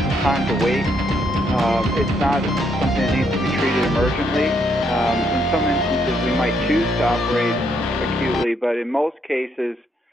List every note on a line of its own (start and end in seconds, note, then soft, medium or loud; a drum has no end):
0.00 0.10 G2 medium
0.00 0.10 D3 medium
0.00 0.12 G5 loud
0.10 0.32 C1 medium
0.10 0.21 C2 medium
0.10 0.22 G2 loud
0.10 0.22 C3 loud
0.10 0.25 F#5 loud
0.10 kick loud
0.10 crash medium
0.23 0.36 C2 medium
0.23 0.35 G2 medium
0.23 0.37 F5 medium
0.23 kick medium
0.34 0.56 C1 medium
0.34 0.47 C2 medium
0.34 0.47 G2 medium
0.34 0.49 G5 loud
0.34 crash medium
0.48 0.60 C2 medium
0.48 0.60 G2 medium
0.48 0.61 A#5 loud
0.60 1.04 C1 loud
0.60 0.84 C2 medium
0.60 0.84 G2 medium
0.60 0.74 G5 loud
0.60 snare loud
0.60 crash medium
0.74 0.85 A#5 medium
0.84 0.98 C2 medium
0.84 0.98 G2 medium
0.84 1.08 C6 medium
0.84 kick medium
0.84 crash medium
0.99 1.10 C2 medium
0.99 1.10 G2 medium
1.09 1.32 C1 loud
1.09 1.33 C2 medium
1.09 1.34 G2 loud
1.09 2.07 C6 loud
1.09 kick loud
1.09 crash medium
1.22 kick medium
1.34 1.56 C1 medium
1.34 1.46 C2 medium
1.34 1.45 G2 medium
1.34 kick medium
1.34 crash medium
1.47 1.57 C2 medium
1.47 1.58 G2 medium
1.47 kick loud
1.58 1.82 A#1 loud
1.58 1.82 C2 medium
1.58 1.82 G2 medium
1.58 snare loud
1.58 crash medium
1.83 2.06 C1 medium
1.83 1.96 C2 medium
1.83 1.96 G2 medium
1.83 kick medium
1.83 crash medium
1.97 2.09 C2 medium
1.97 2.09 G2 medium
1.97 kick medium
2.08 2.31 C1 medium
2.08 2.22 C2 medium
2.08 2.22 G2 loud
2.08 kick loud
2.08 crash medium
2.21 2.34 C2 medium
2.21 2.33 G2 medium
2.21 kick medium
2.33 2.57 C1 medium
2.33 2.45 C2 medium
2.33 2.45 G2 medium
2.33 crash medium
2.46 2.59 C2 medium
2.46 2.59 G2 medium
2.46 2.60 C6 loud
2.57 3.03 C1 loud
2.57 2.82 C2 medium
2.57 2.82 G2 medium
2.57 snare loud
2.57 crash medium
2.61 2.73 A#5 loud
2.73 2.85 G5 medium
2.83 2.95 C2 medium
2.83 2.94 G2 medium
2.83 2.98 F5 loud
2.83 kick loud
2.83 crash medium
2.96 3.07 C2 medium
2.96 3.07 G2 medium
2.96 3.11 D#5 medium
3.08 3.30 C1 loud
3.08 3.32 C2 medium
3.08 3.31 G2 medium
3.08 3.22 C5 loud
3.08 kick loud
3.08 snare medium
3.21 3.35 A#4 loud
3.21 kick medium
3.33 3.58 F#1 medium
3.33 3.46 C2 medium
3.33 3.46 G2 medium
3.33 3.60 G4 loud
3.47 3.58 C2 medium
3.47 3.58 G2 medium
3.47 snare medium
3.58 3.80 G1 loud
3.58 3.83 G2 loud
3.58 3.82 D3 loud
3.58 3.83 G3 loud
3.58 snare medium
3.63 4.10 G4 loud
3.83 4.05 A#1 medium
3.83 3.94 G2 medium
3.83 3.94 D3 medium
3.83 snare loud
3.95 4.07 G2 medium
3.95 4.08 D3 medium
3.95 kick loud
4.07 4.31 C1 medium
4.07 4.82 C2 loud
4.07 4.82 G2 medium
4.07 4.82 C3 loud
4.34 4.56 C1 medium
4.34 4.86 D#5 loud
4.58 4.81 C1 loud
4.82 5.05 F1 loud
4.82 6.06 F2 medium
4.82 6.07 C3 medium
4.82 6.06 F3 loud
4.82 5.07 G5 loud
5.08 5.30 C1 loud
5.08 5.85 F5 loud
5.33 5.55 F1 medium
5.58 5.80 C1 loud
5.82 6.06 F1 medium
5.82 6.07 D#5 medium
6.06 6.30 A#1 medium
6.06 7.80 A#2 medium
6.06 7.80 F3 loud
6.06 7.81 A#3 loud
6.06 7.53 D5 medium
6.34 6.56 A#1 medium
6.59 6.80 G#1 loud
6.84 7.06 A#1 medium
7.08 7.30 A#1 loud
7.32 7.54 A#2 medium
7.57 7.79 D2 loud
7.81 8.04 C1 medium
7.81 8.45 C2 medium
7.81 8.45 G2 medium
7.81 8.45 C3 loud
8.07 8.29 C1 loud
8.31 8.45 C1 medium
8.31 8.45 G5 loud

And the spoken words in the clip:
some time to wait. Um, it's not something that needs to be treated emergently. Um, in some instances, we might choose to operate acutely, but in most cases,